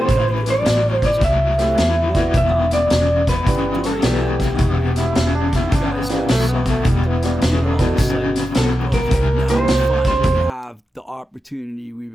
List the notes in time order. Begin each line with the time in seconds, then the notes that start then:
Already playing: C5
0.09 A1 A2 E3, kick, closed hi-hat
0.30 B4
0.46 snare, closed hi-hat
0.50 D5
0.65 A1 A2 F#3, snare, closed hi-hat
0.94 C5
1.02 A2 E3 D5, kick, snare, closed hi-hat
1.21 C2 A2 F#3 E5, kick, snare, closed hi-hat
1.58 A3 C4 E4 G4, snare, closed hi-hat
1.78 E2 A2 E3, snare, closed hi-hat
2.15 A2 E3 B3 D4 E4 F#4, kick, snare, closed hi-hat
2.34 E1 E2 B2 E5, kick, closed hi-hat
2.71 D5, snare, closed hi-hat
2.90 E1 E2 C#3, snare, closed hi-hat
3.27 E2 B2 B4, kick, snare, closed hi-hat
3.46 G1 E2 C#3 B3 D4 E4 G4, kick, closed hi-hat
3.84 A4, snare, closed hi-hat
4.02 B1 E2 B2 B3 D4 E4 G4 A4, snare, closed hi-hat
4.40 E2 B2, kick, snare, closed hi-hat
4.59 E1 E2 B2, kick, closed hi-hat
4.96 E4, snare, closed hi-hat
5.15 E1 E2 C#3, snare, closed hi-hat
5.35 D4
5.53 E2 B2 E4, kick, snare, closed hi-hat
5.72 G1 E2 C#3 D4, kick, snare, closed hi-hat
5.92 B3
6.09 A#3 B3 D4 E4 G4, snare, closed hi-hat
6.29 B1 E2 B2 A3, snare, closed hi-hat
6.48 B3
6.66 E2 B2 A3, kick, snare, closed hi-hat
6.85 E1 E2 B2 G3, kick, closed hi-hat
7.06 E3
7.23 G3 B3 D4 E4 G4, snare, closed hi-hat
7.42 E1 E2 C#3 E3, snare, closed hi-hat
7.62 D3
7.79 E2 B2 B3 D4 E4 A4, kick, snare, closed hi-hat
7.98 G1 E2 B2 C#3, kick, snare, closed hi-hat
8.36 snare, closed hi-hat
8.55 B1 E2 B2 A4, snare, closed hi-hat
8.92 E2 B2 A#4, kick, snare, closed hi-hat
9.11 C2 C3 G3, kick, closed hi-hat
9.48 A#3 C4 E4 G4 C5, snare, closed hi-hat
9.68 C2 C3 A3, snare, closed hi-hat
10.05 C3 G3 C5, kick, snare, closed hi-hat
10.24 E2 C3 A3, kick, closed hi-hat